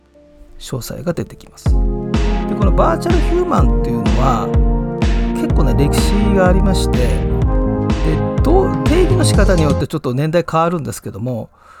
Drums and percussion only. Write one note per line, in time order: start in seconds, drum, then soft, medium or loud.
1.66 kick loud
2.14 kick loud
2.14 snare loud
2.62 kick loud
3.10 kick loud
3.10 snare loud
3.58 kick loud
4.06 kick loud
4.06 snare loud
4.54 kick loud
5.02 kick loud
5.02 snare loud
5.50 kick loud
5.98 kick loud
5.98 snare loud
6.46 kick loud
6.94 kick loud
6.94 snare loud
7.42 kick loud
7.90 kick loud
7.90 snare loud
8.38 kick loud
8.38 high tom medium
8.50 high tom medium
8.74 mid tom medium
8.86 kick loud
8.86 snare loud
8.86 mid tom medium
9.10 mid tom loud
9.22 mid tom medium
9.34 kick loud
9.34 closed hi-hat medium
9.34 crash medium
9.46 closed hi-hat soft
9.58 closed hi-hat medium
9.70 closed hi-hat medium